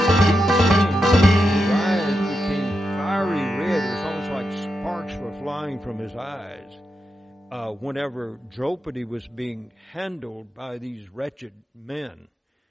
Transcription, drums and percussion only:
0.08 tabla tin medium
0.08 tabla ge medium
0.19 tabla na loud
0.19 tabla ge medium
0.50 tabla na medium
0.59 tabla tin loud
0.59 tabla ge medium
0.71 tabla na loud
0.71 tabla ge loud
1.02 tabla na loud
1.12 tabla tin medium
1.12 tabla ge medium
1.23 tabla na loud
1.23 tabla ge loud

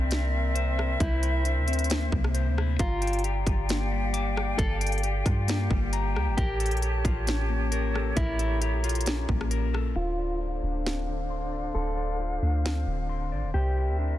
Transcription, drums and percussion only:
0.11 snare loud
0.11 closed hi-hat medium
0.56 closed hi-hat medium
0.79 cross-stick medium
1.00 kick loud
1.00 closed hi-hat medium
1.23 closed hi-hat medium
1.45 closed hi-hat medium
1.68 closed hi-hat medium
1.73 closed hi-hat medium
1.79 closed hi-hat medium
1.84 closed hi-hat medium
1.90 snare loud
1.90 closed hi-hat medium
2.12 kick medium
2.24 cross-stick loud
2.35 closed hi-hat medium
2.58 cross-stick medium
2.79 kick loud
2.79 closed hi-hat medium
3.02 closed hi-hat medium
3.07 closed hi-hat medium
3.13 closed hi-hat medium
3.19 closed hi-hat soft
3.24 closed hi-hat medium
3.47 kick loud
3.47 closed hi-hat medium
3.69 snare loud
3.69 closed hi-hat medium
4.14 closed hi-hat medium
4.37 cross-stick loud
4.59 kick loud
4.59 closed hi-hat medium
4.81 closed hi-hat medium
4.87 closed hi-hat medium
4.92 closed hi-hat medium
4.98 closed hi-hat soft
5.03 closed hi-hat medium
5.26 kick loud
5.26 cross-stick medium
5.26 closed hi-hat medium
5.48 snare loud
5.48 closed hi-hat medium
5.71 kick medium
5.93 closed hi-hat medium
6.16 cross-stick medium
6.38 kick loud
6.38 closed hi-hat medium
6.60 closed hi-hat medium
6.66 closed hi-hat medium
6.71 closed hi-hat medium
6.77 closed hi-hat soft
6.82 closed hi-hat medium
7.05 kick loud
7.05 closed hi-hat medium
7.27 snare loud
7.27 closed hi-hat medium
7.72 closed hi-hat medium
7.95 cross-stick medium
8.17 kick loud
8.17 closed hi-hat medium
8.39 closed hi-hat medium
8.62 closed hi-hat medium
8.84 closed hi-hat medium
8.89 closed hi-hat medium
8.95 closed hi-hat medium
9.01 closed hi-hat medium
9.06 snare loud
9.06 closed hi-hat medium
9.29 kick medium
9.41 cross-stick loud
9.51 closed hi-hat medium
9.75 cross-stick medium
10.86 snare loud
12.66 snare loud

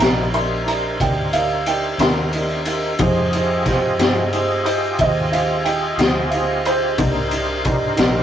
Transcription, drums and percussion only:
0.00 snare medium
0.00 ride medium
0.34 ride soft
0.68 ride medium
1.00 kick medium
1.00 ride medium
1.33 ride medium
1.66 ride medium
1.99 snare loud
1.99 ride medium
2.33 ride medium
2.65 ride medium
2.99 kick loud
2.99 ride medium
3.33 ride medium
3.66 kick medium
3.66 snare soft
3.66 ride medium
3.99 snare loud
3.99 ride medium
4.33 ride medium
4.66 ride medium
4.99 kick medium
4.99 ride medium
5.33 ride medium
5.65 ride medium
5.99 snare medium
5.99 ride medium
6.31 ride soft
6.65 ride medium
6.98 kick loud
6.98 ride medium
7.31 ride medium
7.65 kick medium
7.65 ride medium
7.97 snare loud
7.97 ride medium

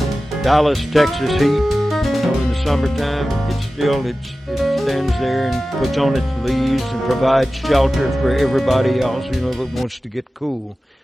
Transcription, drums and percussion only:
0.12 ride medium
0.31 ride medium
0.44 ride medium
0.75 hi-hat pedal medium
0.75 ride medium
0.95 snare medium
1.07 hi-hat pedal medium
1.07 ride medium
1.26 ride medium
1.39 snare soft
1.39 ride medium
1.58 kick medium
1.71 hi-hat pedal medium
1.71 ride medium
1.90 ride medium
2.02 snare medium
2.13 snare medium
2.23 mid tom medium
2.34 kick medium
2.34 crash medium
2.54 ride soft
2.66 snare soft
2.66 hi-hat pedal medium
2.66 ride medium
2.86 kick soft
2.86 ride soft
2.98 hi-hat pedal soft
2.98 ride medium
3.30 ride medium
3.49 snare soft
3.62 hi-hat pedal medium
3.62 ride medium
3.81 ride soft
3.93 ride medium
4.25 ride soft
4.57 hi-hat pedal medium
4.57 ride medium
4.76 snare soft
4.89 hi-hat pedal soft
4.89 ride medium
5.08 kick medium
5.08 ride medium
5.52 hi-hat pedal medium
5.52 ride medium
5.72 ride soft
5.84 hi-hat pedal medium
5.84 ride medium
6.15 ride medium
6.47 hi-hat pedal soft
6.47 ride medium
6.67 ride soft
6.78 hi-hat pedal medium
6.78 ride medium
7.11 ride medium
7.42 ride medium
7.53 snare soft
7.64 snare soft
7.74 hi-hat pedal medium
7.74 ride medium
7.94 kick medium
7.94 ride medium
8.38 hi-hat pedal soft
8.38 ride medium
8.58 ride soft
8.71 hi-hat pedal medium
8.71 ride medium
9.02 ride medium
9.33 hi-hat pedal medium
9.33 ride medium
9.52 ride medium
9.75 snare medium

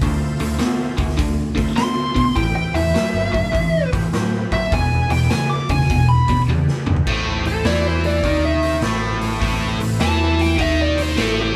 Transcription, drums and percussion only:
0.01 kick loud
0.01 open hi-hat medium
0.40 open hi-hat soft
0.59 snare loud
0.59 open hi-hat medium
0.98 kick medium
0.98 open hi-hat soft
1.09 snare soft
1.19 kick loud
1.19 open hi-hat medium
1.58 kick medium
1.58 open hi-hat medium
1.77 snare loud
1.77 open hi-hat medium
2.16 kick medium
2.16 open hi-hat medium
2.36 kick loud
2.36 open hi-hat medium
2.75 open hi-hat soft
2.95 snare loud
2.95 open hi-hat medium
3.34 kick medium
3.34 open hi-hat soft
3.55 kick loud
3.55 open hi-hat medium
3.93 kick medium
3.93 open hi-hat soft
4.13 snare loud
4.13 open hi-hat medium
4.52 kick medium
4.52 open hi-hat soft
4.72 kick loud
4.72 open hi-hat medium
5.10 open hi-hat soft
5.30 snare loud
5.30 open hi-hat medium
5.69 kick medium
5.69 open hi-hat soft
5.81 snare soft
5.90 kick loud
5.90 open hi-hat medium
6.28 kick medium
6.28 open hi-hat medium
6.48 high tom medium
6.68 snare medium
6.87 mid tom medium
6.96 floor tom medium
7.07 kick medium
7.07 crash medium
7.45 open hi-hat soft
7.65 snare loud
7.65 open hi-hat medium
8.04 open hi-hat medium
8.24 kick loud
8.24 open hi-hat medium
8.63 open hi-hat soft
8.82 snare loud
8.82 open hi-hat medium
9.21 open hi-hat medium
9.42 kick medium
9.42 open hi-hat medium
9.80 open hi-hat medium
10.00 snare loud
10.00 open hi-hat medium
10.39 open hi-hat medium
10.59 kick medium
10.59 open hi-hat medium
10.98 open hi-hat medium
11.18 snare loud
11.18 open hi-hat medium

